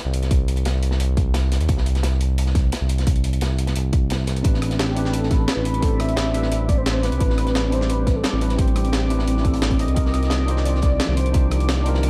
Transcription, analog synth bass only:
0.05 0.64 C2 medium
0.65 0.99 C2 medium
1.00 1.59 C2 medium
1.61 1.68 D#2 medium
1.69 2.02 C2 medium
2.03 2.71 C2 medium
2.81 3.40 C2 medium
3.41 3.75 C2 medium
3.76 4.27 C2 medium
4.27 4.43 C2 loud
4.45 4.78 A1 medium
4.79 5.47 A1 medium
5.57 6.16 A1 medium
6.17 6.50 A1 medium
6.51 7.11 A1 medium
7.12 7.20 C2 medium
7.21 7.54 A1 medium
7.55 8.23 A1 medium
8.33 8.92 A1 medium
8.93 9.26 A1 medium
9.27 9.87 A1 medium
9.88 9.96 C2 medium
9.97 10.30 C2 loud
10.31 10.99 C2 medium
11.09 11.68 C2 medium
11.69 12.02 C2 medium
12.03 12.10 C2 loud

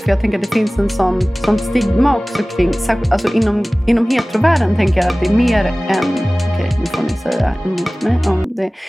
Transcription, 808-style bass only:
0.07 0.28 A#1 medium
0.76 1.20 F1 medium
1.21 1.89 F1 medium
1.90 2.11 A#1 loud
2.58 3.03 F1 medium
3.73 3.94 F1 loud
4.41 4.86 F2 medium
4.87 5.55 C2 medium
5.55 5.77 F1 loud
6.24 6.69 F2 medium
7.40 7.61 D#1 loud
8.09 8.44 D#2 medium

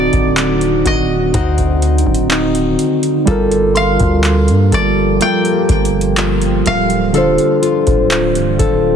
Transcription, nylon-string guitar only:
0.00 3.27 D3 medium
0.00 1.32 C4 medium
0.00 1.33 D#4 medium
0.00 0.84 F#4 medium
0.85 1.34 F#4 medium
1.34 3.37 C4 medium
1.34 2.29 D#4 medium
1.34 3.27 F#4 medium
2.31 3.37 D#4 medium
3.27 7.14 G3 medium
3.27 4.72 A4 medium
3.76 5.21 F4 medium
4.72 5.21 A4 medium
5.20 7.24 A#3 medium
5.20 6.17 F4 medium
5.20 7.14 A4 medium
6.17 7.62 F4 medium
7.14 8.96 D3 medium
7.14 8.58 A4 medium
7.62 8.96 F4 medium
8.59 8.96 A4 medium

